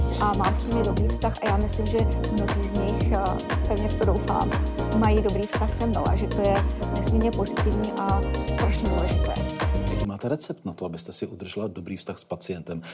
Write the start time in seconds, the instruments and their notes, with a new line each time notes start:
Already playing: fingered electric bass A#1, tine electric piano G#3 A#3 C#4 F4 A#4, string section D#4 D#5
0.08 shaker
0.20 cross-stick, open hi-hat
0.34 fingered electric bass A#1, closed hi-hat, shaker
0.46 kick, clap, closed hi-hat, shaker
0.59 closed hi-hat, shaker
0.71 fingered electric bass A#1, tine electric piano G#3 A#3 C#4 F4 A#4, open hi-hat
0.84 closed hi-hat, shaker
0.97 fingered electric bass A#2, kick, closed hi-hat, shaker
1.10 cross-stick, closed hi-hat, shaker
1.22 fingered electric bass A#1, open hi-hat
1.35 closed hi-hat, shaker
1.47 kick, cross-stick, clap, closed hi-hat, shaker
1.60 fingered electric bass F1, closed hi-hat, shaker
1.73 open hi-hat
1.86 closed hi-hat, shaker
1.98 fingered electric bass A#1, tine electric piano G#3 A#3 C#4 F4 A#4, kick, closed hi-hat, shaker
2.12 closed hi-hat, shaker
2.24 cross-stick, open hi-hat
2.37 fingered electric bass A#1, closed hi-hat, shaker
2.50 kick, clap, closed hi-hat, shaker
2.63 closed hi-hat, shaker
2.75 fingered electric bass A#1, tine electric piano G#3 A#3 C#4 F4 A#4, open hi-hat
2.88 closed hi-hat, shaker
3.00 fingered electric bass A#2, kick, closed hi-hat, shaker
3.14 muted fingered electric bass stroke, cross-stick, closed hi-hat, shaker
3.26 fingered electric bass A#1, open hi-hat
3.39 closed hi-hat, shaker
3.51 kick, cross-stick, clap, closed hi-hat, shaker
3.64 fingered electric bass F1, closed hi-hat, shaker
3.77 open hi-hat
3.90 closed hi-hat, shaker
4.02 fingered electric bass A#1, tine electric piano G#3 A#3 C#4 F4 A#4, kick, closed hi-hat, shaker
4.16 shaker
4.28 cross-stick, open hi-hat
4.40 fingered electric bass A#1, closed hi-hat, shaker
4.53 kick, clap, closed hi-hat, shaker
4.66 closed hi-hat, shaker
4.78 fingered electric bass A#1, tine electric piano G#3 A#3 C#4 F4 A#4, open hi-hat
4.92 closed hi-hat, shaker
5.04 fingered electric bass A#2, kick, closed hi-hat, shaker
5.17 cross-stick, closed hi-hat, shaker
5.29 fingered electric bass A#1, open hi-hat
5.43 closed hi-hat, shaker
5.54 kick, cross-stick, clap, closed hi-hat, shaker
5.68 fingered electric bass F1, closed hi-hat, shaker
5.80 open hi-hat
5.94 closed hi-hat, shaker
6.05 fingered electric bass A#1, tine electric piano G#3 A#3 C#4 F4 A#4, kick, closed hi-hat, shaker
6.19 closed hi-hat, shaker
6.31 cross-stick, open hi-hat
6.44 fingered electric bass A#1, closed hi-hat, shaker
6.56 kick, clap, closed hi-hat, shaker
6.70 closed hi-hat, shaker
6.81 fingered electric bass A#1, tine electric piano G#3 A#3 C#4 F4 A#4, open hi-hat
6.96 closed hi-hat, shaker
7.07 fingered electric bass A#2, kick, closed hi-hat, shaker
7.21 muted fingered electric bass stroke, cross-stick, closed hi-hat, shaker
7.33 fingered electric bass A#1, open hi-hat
7.46 closed hi-hat, shaker
7.58 kick, cross-stick, clap, closed hi-hat, shaker
7.71 fingered electric bass A#2, tine electric piano G3 A#3 C4 D#4 A#4, closed hi-hat, shaker
7.84 open hi-hat
7.97 closed hi-hat, shaker
8.08 fingered electric bass C2, tine electric piano G3 A#3 C4 D#4 A#4, string section D#4 D#5, violin section A#4, kick, closed hi-hat, tambourine, shaker
8.22 shaker
8.34 cross-stick, open hi-hat, tambourine
8.47 fingered electric bass C2, closed hi-hat, tambourine, shaker
8.60 kick, clap, closed hi-hat, shaker
8.73 closed hi-hat, high conga, shaker
8.85 fingered electric bass C2, tine electric piano G3 A#3 C4 D#4 A#4, violin section F5, open hi-hat, tambourine
8.98 closed hi-hat, tambourine, shaker
9.11 fingered electric bass G1, violin section D#5, kick, closed hi-hat, tambourine, shaker
9.24 cross-stick, closed hi-hat, shaker
9.36 fingered electric bass C2, violin section A#4, open hi-hat, tambourine, high conga, low conga
9.49 closed hi-hat, tambourine, shaker
9.61 kick, cross-stick, clap, closed hi-hat, tambourine, shaker
9.74 fingered electric bass G1, closed hi-hat, low conga, shaker
9.87 violin section C5, open hi-hat, tambourine, low conga
10.00 closed hi-hat, tambourine, shaker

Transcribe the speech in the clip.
a mám s nimi dobrý vztah a já myslím, že mnozí z nich, pevně v to doufám, mají dobrý vztah se mnou a že to je nesmírně pozitivní a strašně důležité. Jaký máte recept na to, abyste si udržela dobrý vztah s pacientem?